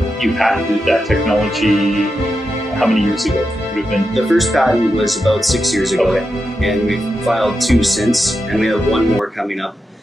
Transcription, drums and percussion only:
0, 0, Header, 1, 2, 480
1, 0, Start_track
1, 0, Key_signature, 1, "minor"
1, 0, Tempo, 548948
1, 957, Time_signature, 4, 2, 24, 8
1, 8038, End_track
2, 0, Start_track
2, 0, Title_t, "Taiko and cinematic ensemble drums"
2, 3, Note_on_c, 9, 41, 67
2, 90, Note_off_c, 9, 41, 0
2, 960, Note_on_c, 9, 41, 83
2, 1048, Note_off_c, 9, 41, 0
2, 1910, Note_on_c, 9, 41, 65
2, 1998, Note_off_c, 9, 41, 0
2, 2868, Note_on_c, 9, 41, 79
2, 2955, Note_off_c, 9, 41, 0
2, 3835, Note_on_c, 9, 41, 62
2, 3923, Note_off_c, 9, 41, 0
2, 4077, Note_on_c, 9, 48, 62
2, 4164, Note_off_c, 9, 48, 0
2, 4318, Note_on_c, 9, 48, 64
2, 4406, Note_off_c, 9, 48, 0
2, 4562, Note_on_c, 9, 43, 78
2, 4649, Note_off_c, 9, 43, 0
2, 4803, Note_on_c, 9, 41, 78
2, 4890, Note_off_c, 9, 41, 0
2, 5766, Note_on_c, 9, 41, 64
2, 5853, Note_off_c, 9, 41, 0
2, 6731, Note_on_c, 9, 41, 82
2, 6819, Note_off_c, 9, 41, 0
2, 7687, Note_on_c, 9, 41, 66
2, 7774, Note_off_c, 9, 41, 0
2, 8038, End_track
0, 0, End_of_file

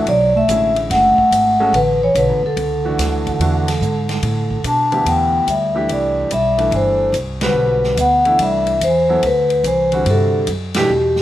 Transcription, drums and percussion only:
0, 0, Header, 1, 2, 480
1, 0, Start_track
1, 0, Tempo, 416089
1, 85, Time_signature, 4, 2, 24, 8
1, 12936, End_track
2, 0, Start_track
2, 0, Title_t, "Drums"
2, 76, Note_on_c, 9, 51, 58
2, 192, Note_off_c, 9, 51, 0
2, 561, Note_on_c, 9, 44, 57
2, 561, Note_on_c, 9, 51, 63
2, 677, Note_off_c, 9, 44, 0
2, 677, Note_off_c, 9, 51, 0
2, 879, Note_on_c, 9, 51, 45
2, 994, Note_off_c, 9, 51, 0
2, 1045, Note_on_c, 9, 51, 62
2, 1050, Note_on_c, 9, 38, 38
2, 1161, Note_off_c, 9, 51, 0
2, 1165, Note_off_c, 9, 38, 0
2, 1364, Note_on_c, 9, 36, 53
2, 1479, Note_off_c, 9, 36, 0
2, 1526, Note_on_c, 9, 44, 52
2, 1526, Note_on_c, 9, 51, 69
2, 1641, Note_off_c, 9, 44, 0
2, 1641, Note_off_c, 9, 51, 0
2, 2007, Note_on_c, 9, 51, 58
2, 2122, Note_off_c, 9, 51, 0
2, 2484, Note_on_c, 9, 44, 51
2, 2484, Note_on_c, 9, 51, 61
2, 2599, Note_off_c, 9, 44, 0
2, 2599, Note_off_c, 9, 51, 0
2, 2963, Note_on_c, 9, 51, 59
2, 3078, Note_off_c, 9, 51, 0
2, 3449, Note_on_c, 9, 44, 54
2, 3449, Note_on_c, 9, 51, 71
2, 3454, Note_on_c, 9, 38, 39
2, 3564, Note_off_c, 9, 44, 0
2, 3564, Note_off_c, 9, 51, 0
2, 3569, Note_off_c, 9, 38, 0
2, 3768, Note_on_c, 9, 36, 55
2, 3769, Note_on_c, 9, 51, 42
2, 3883, Note_off_c, 9, 36, 0
2, 3884, Note_off_c, 9, 51, 0
2, 3929, Note_on_c, 9, 51, 60
2, 4044, Note_off_c, 9, 51, 0
2, 4245, Note_on_c, 9, 51, 70
2, 4250, Note_on_c, 9, 38, 41
2, 4361, Note_off_c, 9, 51, 0
2, 4365, Note_off_c, 9, 38, 0
2, 4406, Note_on_c, 9, 44, 54
2, 4521, Note_off_c, 9, 44, 0
2, 4717, Note_on_c, 9, 51, 47
2, 4722, Note_on_c, 9, 38, 54
2, 4833, Note_off_c, 9, 51, 0
2, 4837, Note_off_c, 9, 38, 0
2, 4875, Note_on_c, 9, 51, 61
2, 4991, Note_off_c, 9, 51, 0
2, 5197, Note_on_c, 9, 36, 52
2, 5312, Note_off_c, 9, 36, 0
2, 5355, Note_on_c, 9, 44, 55
2, 5355, Note_on_c, 9, 51, 61
2, 5470, Note_off_c, 9, 44, 0
2, 5470, Note_off_c, 9, 51, 0
2, 5675, Note_on_c, 9, 51, 42
2, 5790, Note_off_c, 9, 51, 0
2, 5840, Note_on_c, 9, 51, 59
2, 5955, Note_off_c, 9, 51, 0
2, 6317, Note_on_c, 9, 44, 54
2, 6317, Note_on_c, 9, 51, 60
2, 6432, Note_off_c, 9, 44, 0
2, 6432, Note_off_c, 9, 51, 0
2, 6797, Note_on_c, 9, 51, 57
2, 6912, Note_off_c, 9, 51, 0
2, 7275, Note_on_c, 9, 44, 55
2, 7275, Note_on_c, 9, 51, 61
2, 7390, Note_off_c, 9, 44, 0
2, 7390, Note_off_c, 9, 51, 0
2, 7596, Note_on_c, 9, 51, 46
2, 7711, Note_off_c, 9, 51, 0
2, 7752, Note_on_c, 9, 51, 53
2, 7867, Note_off_c, 9, 51, 0
2, 8233, Note_on_c, 9, 44, 56
2, 8233, Note_on_c, 9, 51, 60
2, 8348, Note_off_c, 9, 44, 0
2, 8348, Note_off_c, 9, 51, 0
2, 8548, Note_on_c, 9, 51, 64
2, 8552, Note_on_c, 9, 38, 85
2, 8663, Note_off_c, 9, 51, 0
2, 8668, Note_off_c, 9, 38, 0
2, 9042, Note_on_c, 9, 38, 42
2, 9157, Note_off_c, 9, 38, 0
2, 9197, Note_on_c, 9, 44, 61
2, 9197, Note_on_c, 9, 51, 64
2, 9312, Note_off_c, 9, 44, 0
2, 9312, Note_off_c, 9, 51, 0
2, 9519, Note_on_c, 9, 51, 40
2, 9634, Note_off_c, 9, 51, 0
2, 9676, Note_on_c, 9, 51, 63
2, 9791, Note_off_c, 9, 51, 0
2, 9996, Note_on_c, 9, 51, 48
2, 10112, Note_off_c, 9, 51, 0
2, 10166, Note_on_c, 9, 44, 54
2, 10166, Note_on_c, 9, 51, 66
2, 10281, Note_off_c, 9, 44, 0
2, 10281, Note_off_c, 9, 51, 0
2, 10644, Note_on_c, 9, 51, 61
2, 10759, Note_off_c, 9, 51, 0
2, 10960, Note_on_c, 9, 51, 44
2, 11075, Note_off_c, 9, 51, 0
2, 11123, Note_on_c, 9, 44, 56
2, 11123, Note_on_c, 9, 51, 59
2, 11238, Note_off_c, 9, 44, 0
2, 11238, Note_off_c, 9, 51, 0
2, 11441, Note_on_c, 9, 51, 44
2, 11556, Note_off_c, 9, 51, 0
2, 11604, Note_on_c, 9, 51, 60
2, 11719, Note_off_c, 9, 51, 0
2, 12076, Note_on_c, 9, 44, 49
2, 12076, Note_on_c, 9, 51, 65
2, 12192, Note_off_c, 9, 44, 0
2, 12192, Note_off_c, 9, 51, 0
2, 12393, Note_on_c, 9, 51, 71
2, 12398, Note_on_c, 9, 38, 88
2, 12509, Note_off_c, 9, 51, 0
2, 12513, Note_off_c, 9, 38, 0
2, 12874, Note_on_c, 9, 38, 44
2, 12936, Note_off_c, 9, 38, 0
2, 12936, End_track
0, 0, End_of_file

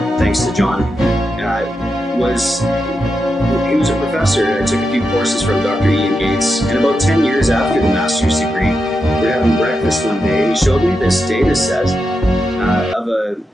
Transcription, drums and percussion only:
0, 0, Header, 1, 2, 480
1, 0, Start_track
1, 0, Tempo, 802139
1, 598, Time_signature, 4, 2, 24, 8
1, 7740, End_track
2, 0, Start_track
2, 0, Title_t, "Taiko and cinematic ensemble drums"
2, 110, Note_on_c, 9, 45, 65
2, 170, Note_off_c, 9, 45, 0
2, 234, Note_on_c, 9, 47, 73
2, 294, Note_off_c, 9, 47, 0
2, 352, Note_on_c, 9, 48, 77
2, 412, Note_off_c, 9, 48, 0
2, 473, Note_on_c, 9, 43, 75
2, 533, Note_off_c, 9, 43, 0
2, 594, Note_on_c, 9, 41, 42
2, 654, Note_off_c, 9, 41, 0
2, 4435, Note_on_c, 9, 41, 54
2, 4495, Note_off_c, 9, 41, 0
2, 5155, Note_on_c, 9, 41, 36
2, 5215, Note_off_c, 9, 41, 0
2, 6354, Note_on_c, 9, 41, 75
2, 6414, Note_off_c, 9, 41, 0
2, 6838, Note_on_c, 9, 41, 66
2, 6897, Note_off_c, 9, 41, 0
2, 7314, Note_on_c, 9, 41, 71
2, 7373, Note_off_c, 9, 41, 0
2, 7740, End_track
0, 0, End_of_file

